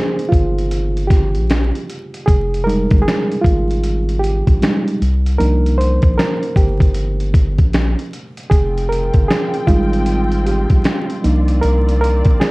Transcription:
0.00 2.29 F3 medium
0.00 2.29 A#3 soft
0.00 2.29 D4 soft
0.00 2.29 D#4 medium
0.00 0.32 G#4 medium
0.00 2.29 A#4 medium
0.00 2.29 C5 medium
0.19 closed hi-hat soft
0.29 1.37 G1 medium
0.29 1.11 F4 medium
0.29 kick medium
0.34 closed hi-hat medium
0.58 closed hi-hat soft
0.71 closed hi-hat medium
0.97 closed hi-hat soft
1.07 1.83 G4 medium
1.07 kick medium
1.07 snare soft
1.07 closed hi-hat medium
1.35 1.72 A#1 medium
1.35 closed hi-hat soft
1.50 finger snap medium
1.50 snare loud
1.50 closed hi-hat medium
1.75 closed hi-hat soft
1.90 closed hi-hat medium
2.14 closed hi-hat medium
2.26 2.87 F1 loud
2.26 2.67 G#4 medium
2.26 kick loud
2.26 closed hi-hat medium
2.54 closed hi-hat soft
2.64 3.21 G3 soft
2.64 3.22 G#3 soft
2.64 3.22 D#4 medium
2.64 2.82 A#4 medium
2.69 closed hi-hat medium
2.91 3.05 G1 medium
2.91 kick medium
2.91 closed hi-hat soft
3.02 3.44 G#4 medium
3.08 finger snap medium
3.08 snare loud
3.08 closed hi-hat medium
3.32 closed hi-hat soft
3.41 4.42 G#1 medium
3.41 4.23 F4 medium
3.41 kick medium
3.46 closed hi-hat medium
3.71 closed hi-hat soft
3.84 closed hi-hat medium
4.09 closed hi-hat soft
4.19 4.95 G4 medium
4.24 closed hi-hat medium
4.47 4.61 A#1 medium
4.47 kick medium
4.47 closed hi-hat soft
4.61 4.96 G3 soft
4.61 4.97 G#3 soft
4.61 4.97 D#4 medium
4.61 finger snap medium
4.61 snare loud
4.61 closed hi-hat medium
4.88 closed hi-hat soft
5.02 5.38 C2 loud
5.02 closed hi-hat medium
5.26 closed hi-hat medium
5.38 5.99 C2 loud
5.38 5.94 F3 medium
5.38 5.94 A#3 soft
5.38 5.94 D4 soft
5.38 5.95 D#4 medium
5.38 5.79 A#4 medium
5.38 closed hi-hat medium
5.66 closed hi-hat soft
5.78 6.18 C5 medium
5.78 closed hi-hat medium
6.02 6.17 A#1 medium
6.02 kick medium
6.02 closed hi-hat soft
6.18 6.57 A#4 medium
6.18 finger snap medium
6.18 snare loud
6.18 closed hi-hat medium
6.43 closed hi-hat soft
6.56 7.61 G1 medium
6.56 8.08 G4 medium
6.56 kick medium
6.56 closed hi-hat medium
6.80 kick medium
6.80 closed hi-hat soft
6.94 closed hi-hat medium
7.20 closed hi-hat soft
7.34 kick medium
7.34 closed hi-hat medium
7.58 7.95 A#1 medium
7.58 kick medium
7.58 closed hi-hat soft
7.73 finger snap medium
7.73 snare loud
7.73 closed hi-hat medium
7.99 closed hi-hat soft
8.13 closed hi-hat medium
8.37 closed hi-hat medium
8.50 9.10 F1 loud
8.50 12.50 D#3 medium
8.50 11.21 F3 medium
8.50 11.21 C4 medium
8.50 12.50 F4 medium
8.50 8.91 G#4 medium
8.50 11.21 G5 medium
8.50 kick loud
8.50 closed hi-hat medium
8.78 closed hi-hat soft
8.89 9.30 A#4 medium
8.89 closed hi-hat medium
9.14 9.28 G1 medium
9.14 kick medium
9.14 closed hi-hat soft
9.28 9.46 G#4 medium
9.28 finger snap medium
9.28 snare loud
9.28 closed hi-hat medium
9.54 closed hi-hat soft
9.67 10.66 G#1 medium
9.67 10.80 G3 medium
9.67 10.81 G#3 medium
9.67 10.81 D#4 medium
9.67 10.41 F4 medium
9.67 kick medium
9.67 closed hi-hat medium
9.93 closed hi-hat soft
10.06 closed hi-hat medium
10.32 closed hi-hat soft
10.46 11.20 G4 medium
10.46 closed hi-hat medium
10.70 10.84 A#1 medium
10.70 kick medium
10.70 closed hi-hat soft
10.84 finger snap medium
10.84 snare loud
10.84 closed hi-hat medium
11.10 closed hi-hat soft
11.23 11.61 C2 loud
11.23 11.79 F3 medium
11.23 11.79 A#3 medium
11.23 12.50 A#3 medium
11.23 12.50 C4 medium
11.23 11.79 D4 soft
11.23 11.79 D#4 medium
11.23 12.50 D5 medium
11.23 closed hi-hat medium
11.48 closed hi-hat medium
11.61 12.22 C2 loud
11.61 12.00 A#4 loud
11.61 closed hi-hat medium
11.89 closed hi-hat soft
12.01 12.37 A#4 medium
12.01 closed hi-hat medium
12.25 12.40 A#1 medium
12.25 kick medium
12.25 closed hi-hat soft
12.40 12.50 G#4 medium
12.40 finger snap medium
12.40 snare loud
12.40 closed hi-hat medium

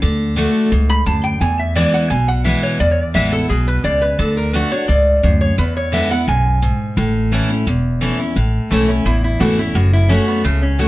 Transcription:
0.02 0.45 D2 loud
0.02 0.35 D3 medium
0.36 0.70 D3 medium
0.36 0.70 A3 medium
0.36 0.70 D4 medium
0.36 0.71 F#4 loud
0.72 1.01 C#2 medium
0.72 1.05 G#2 medium
0.90 1.06 B5 loud
1.06 1.36 D2 medium
1.06 1.39 F#2 medium
1.06 1.24 A5 medium
1.24 1.40 G5 loud
1.41 1.83 E2 loud
1.41 2.07 E2 medium
1.41 1.59 G#5 loud
1.59 1.76 E5 medium
1.75 2.09 E3 medium
1.75 2.09 G#3 medium
1.75 2.10 B3 medium
1.75 2.10 E4 loud
1.75 1.94 D5 medium
1.94 2.10 F#5 loud
2.10 2.53 B1 medium
2.10 2.77 B2 medium
2.10 2.28 G#5 loud
2.28 2.44 F#5 loud
2.44 2.78 E3 medium
2.44 2.78 G#3 medium
2.44 2.79 B3 medium
2.44 2.79 E4 medium
2.44 2.63 E5 medium
2.63 2.79 C#5 medium
2.80 3.46 E2 medium
2.80 3.01 E2 loud
2.80 2.91 D5 loud
2.91 3.03 C#5 medium
3.03 3.14 D5 medium
3.14 3.44 A1 medium
3.14 3.32 E3 medium
3.14 3.32 G#3 medium
3.14 3.33 B3 loud
3.14 3.31 E4 loud
3.14 3.32 E5 loud
3.33 3.50 B3 soft
3.33 3.49 E4 medium
3.33 3.49 A4 loud
3.49 3.79 B1 medium
3.49 3.83 B2 medium
3.49 3.67 G#4 medium
3.68 3.84 B4 loud
3.84 4.14 C#2 medium
3.84 4.17 C#3 medium
3.84 4.02 D5 medium
4.02 4.18 B4 medium
4.19 4.61 D2 loud
4.19 4.52 D3 medium
4.19 4.37 A4 medium
4.37 4.53 A#4 medium
4.53 4.71 D3 medium
4.53 4.71 A3 medium
4.53 4.72 D4 medium
4.53 4.70 F#4 loud
4.53 4.71 B4 medium
4.71 4.89 D4 soft
4.71 4.88 F#4 medium
4.71 4.87 C#5 loud
4.88 5.18 C#2 medium
4.88 5.22 G#2 medium
4.88 5.37 D5 loud
5.23 5.53 D2 loud
5.23 5.56 F#2 medium
5.41 5.57 C#5 medium
5.58 6.24 E2 medium
5.58 6.00 E2 medium
5.58 5.76 B4 medium
5.77 5.93 C#5 loud
5.92 6.10 D3 medium
5.92 6.10 G#3 medium
5.92 6.11 B3 loud
5.92 6.09 E4 medium
5.92 6.11 E5 medium
6.11 6.28 B3 soft
6.11 6.27 E4 medium
6.11 6.27 F#5 loud
6.28 6.70 B1 medium
6.28 6.61 F#2 medium
6.28 7.28 G#5 loud
6.62 6.95 G#2 medium
6.97 7.39 A1 loud
6.97 7.63 A2 medium
7.32 7.49 E3 medium
7.32 7.50 A3 medium
7.32 7.50 C#4 medium
7.32 7.49 E4 medium
7.50 7.67 C#4 soft
7.50 7.66 E4 medium
7.66 8.09 E1 medium
7.66 8.33 E2 medium
8.01 8.19 E3 medium
8.01 8.19 A3 medium
8.01 8.19 C#4 medium
8.01 8.18 E4 medium
8.19 8.36 C#4 soft
8.19 8.35 E4 medium
8.36 8.57 A1 medium
8.36 9.02 A2 medium
8.71 9.00 B1 medium
8.71 8.88 E3 medium
8.71 8.90 A3 medium
8.71 8.89 A3 medium
8.71 8.89 C#4 loud
8.71 8.87 E4 medium
8.88 9.05 C#4 medium
8.88 9.06 C#4 soft
8.88 9.05 E4 medium
9.05 9.35 A1 medium
9.05 9.72 E2 medium
9.05 9.22 E4 loud
9.24 9.39 E4 medium
9.40 9.70 G#1 medium
9.40 9.58 E3 medium
9.40 9.58 A3 medium
9.40 9.58 C#4 medium
9.40 9.57 E4 medium
9.40 9.59 F#4 medium
9.58 9.75 C#4 soft
9.58 9.74 E4 medium
9.58 9.76 E4 medium
9.75 10.17 F#1 medium
9.75 10.41 F#2 medium
9.75 9.93 F#4 medium
9.93 10.10 E4 medium
10.09 10.43 F#3 medium
10.09 10.43 A3 medium
10.09 10.28 C#4 loud
10.09 10.43 C#4 medium
10.09 10.44 F#4 loud
10.28 10.44 B3 medium
10.44 10.87 C#2 medium
10.44 10.87 C#3 loud
10.44 10.61 A3 medium
10.62 10.78 C#4 medium
10.79 10.87 F#3 medium
10.79 10.87 A3 medium
10.79 10.87 C#4 medium
10.79 10.87 F#4 medium
10.79 10.87 F#4 loud

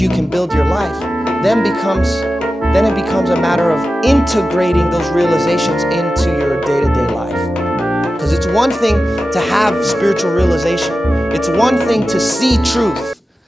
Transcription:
0.00 0.21 B1 medium
0.05 0.16 G#3 medium
0.05 0.14 E4 medium
0.10 davul high medium
0.22 davul high soft
0.29 0.38 G#3 medium
0.29 0.37 E4 medium
0.29 davul high medium
0.42 davul high soft
0.48 0.77 A1 loud
0.48 4.74 A3 medium
0.48 4.72 C#4 medium
0.48 0.78 E4 medium
0.48 0.78 A4 loud
0.54 davul low medium
0.68 davul high soft
0.77 0.99 E4 medium
0.77 1.02 G4 medium
0.77 davul high medium
0.98 1.48 E2 medium
0.98 1.25 E4 medium
0.98 1.23 A4 medium
0.98 davul high medium
1.24 1.44 A4 loud
1.24 davul high medium
1.28 1.47 F4 medium
1.47 1.73 A1 medium
1.47 1.76 E4 loud
1.47 1.74 A#4 loud
1.47 davul high medium
1.72 1.97 F4 medium
1.72 1.96 A4 medium
1.95 2.08 E2 loud
1.95 2.40 A4 medium
1.95 2.40 C#5 loud
1.95 davul low medium
2.11 davul high soft
2.22 davul high medium
2.32 davul high soft
2.41 2.50 G4 medium
2.41 2.50 A#4 medium
2.41 davul high medium
2.60 2.88 A1 medium
2.60 2.89 E4 medium
2.60 2.89 A4 loud
2.60 davul low medium
2.79 davul high soft
2.87 3.10 E4 medium
2.87 3.09 G4 medium
2.87 davul high medium
3.07 3.59 E2 loud
3.07 3.17 E4 medium
3.07 3.17 A4 medium
3.07 davul high medium
3.15 3.32 F4 medium
3.15 3.20 G4 medium
3.15 3.25 A#4 medium
3.24 3.36 A4 medium
3.33 3.57 G4 medium
3.33 davul high medium
3.37 3.61 A#4 medium
3.56 3.84 A1 medium
3.56 3.83 E4 medium
3.56 3.88 A4 medium
3.56 davul high medium
3.83 4.02 E4 medium
3.83 4.08 G4 medium
3.83 davul high medium
4.02 4.19 E2 medium
4.02 4.49 E4 medium
4.07 4.51 A4 loud
4.07 davul low medium
4.18 davul high soft
4.31 davul high medium
4.41 davul high soft
4.50 4.67 F4 medium
4.50 4.70 A4 medium
4.50 davul high medium
4.68 6.66 D4 medium
4.68 4.97 F4 medium
4.68 5.01 A4 loud
4.72 4.99 D2 medium
4.72 6.82 F3 loud
4.72 davul low medium
4.86 davul high soft
4.96 5.19 E4 medium
4.96 5.20 G4 medium
5.00 davul high medium
5.19 5.70 A1 medium
5.19 5.44 F4 medium
5.19 davul high medium
5.23 5.46 A4 loud
5.46 5.67 F4 medium
5.46 davul high medium
5.50 5.73 A4 medium
5.67 5.95 D2 medium
5.67 5.95 F4 medium
5.67 davul high medium
5.71 6.00 A#4 loud
5.95 6.21 F4 medium
5.99 6.21 A4 medium
6.16 6.30 A1 medium
6.16 6.68 A4 medium
6.16 6.66 C#5 loud
6.16 davul low medium
6.30 davul high soft
6.41 davul high medium
6.52 davul high soft
6.63 6.87 A#4 medium
6.63 davul high medium
6.67 6.87 G4 medium
6.82 7.08 A#1 medium
6.82 8.73 F3 medium
6.82 8.73 D4 medium
6.82 7.10 F4 medium
6.82 7.10 A4 medium
6.82 davul low medium
7.09 davul high medium
7.20 davul high soft
7.30 7.79 F2 medium
7.30 7.44 F4 medium
7.30 7.44 A#4 medium
7.30 davul high medium
7.56 7.79 F4 medium
7.56 7.81 A4 medium
7.56 davul high medium
7.66 davul high soft
7.77 8.04 A#1 medium
7.77 8.06 D4 loud
7.77 8.09 G4 loud
7.77 davul high medium
8.04 8.18 F4 medium
8.04 8.19 A4 medium
8.04 davul high medium
8.15 8.26 A#4 medium
8.15 8.30 D5 medium
8.15 davul high soft
8.25 8.40 F2 medium
8.25 8.72 A#4 medium
8.25 8.72 C#5 loud
8.25 davul low medium
8.38 davul high soft
8.49 davul high soft
8.70 8.99 A#4 medium
8.70 8.96 D5 loud
8.70 davul high medium
8.80 davul high soft
8.89 9.20 A1 medium
8.89 13.12 E3 medium
8.89 13.11 C#4 medium
8.89 davul low medium
8.95 9.24 A4 medium
8.95 9.23 C#5 loud
9.06 davul high soft
9.18 9.46 D5 medium
9.18 davul high medium
9.23 9.46 A#4 medium
9.39 9.92 E2 medium
9.39 davul high medium
9.44 9.74 A4 medium
9.44 9.72 C#5 medium
9.67 9.96 D5 loud
9.67 davul high medium
9.73 9.96 A#4 medium
9.89 10.17 A1 medium
9.89 davul high medium
9.94 10.21 A4 loud
9.94 10.22 C#5 medium
10.16 10.42 A#4 medium
10.16 davul high medium
10.21 10.45 D5 medium
10.38 10.52 E2 loud
10.38 10.63 A4 medium
10.38 davul low medium
10.43 10.65 C#5 medium
10.63 davul high medium
10.68 10.90 A4 medium
10.68 10.92 C#5 medium
10.72 davul high soft
10.82 davul high medium
10.88 11.10 A#4 medium
10.88 11.13 D5 medium
11.04 11.32 A1 loud
11.04 davul low medium
11.09 11.38 A4 medium
11.09 11.40 C#5 medium
11.18 davul high soft
11.31 davul high medium
11.36 11.58 A#4 medium
11.36 11.62 D5 loud
11.54 12.04 E2 medium
11.54 11.81 A4 medium
11.54 davul high medium
11.60 11.83 C#5 loud
11.80 11.93 A#4 medium
11.80 davul high medium
11.86 11.94 D5 medium
12.02 12.29 A1 medium
12.02 davul high medium
12.06 12.29 A4 loud
12.06 12.30 C#5 loud
12.30 12.52 G4 medium
12.30 davul high medium
12.34 12.55 A#4 medium
12.50 12.64 E2 loud
12.50 13.00 E4 medium
12.50 13.02 A4 medium
12.50 davul low medium
12.64 davul high soft
12.76 davul high medium
12.87 davul high soft
12.96 13.13 A4 medium
12.96 13.13 C#5 medium
12.96 davul high medium

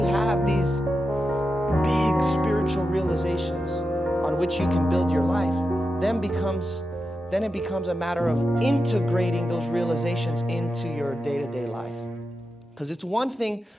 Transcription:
0.00 1.68 C#2 soft
0.00 0.91 A#3 medium
0.00 0.28 C#4 soft
0.00 0.70 F4 soft
0.44 1.55 C#2 soft
0.44 1.12 A#4 soft
0.87 1.55 C#5 soft
1.08 1.74 G#3 medium
1.29 1.72 A#4 soft
1.72 2.89 D#2 medium
1.72 4.56 D#2 soft
1.72 2.72 F#3 medium
2.16 2.89 C4 soft
2.62 3.37 F#4 soft
3.07 4.40 D#2 soft
3.07 4.61 F3 medium
3.07 3.86 A#4 soft
3.55 4.38 C5 soft
4.06 4.60 A#4 soft
4.59 8.15 F2 soft
4.59 6.08 F2 soft
4.59 6.30 D#3 soft
5.14 6.06 C4 soft
5.70 6.66 F#4 soft
6.29 7.98 F2 soft
6.29 7.32 A4 soft
6.92 7.96 C5 soft
7.58 8.19 A4 soft
8.20 12.12 A#2 soft
8.27 12.19 A#3 soft
8.34 12.26 C#4 soft
8.41 12.33 F4 soft
8.48 12.40 A#4 soft
8.55 12.47 F5 soft

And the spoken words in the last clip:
have these big spiritual realizations on which you can build your life, then becomes then it becomes a matter of integrating those realizations into your day-to-day life. Because it's one thing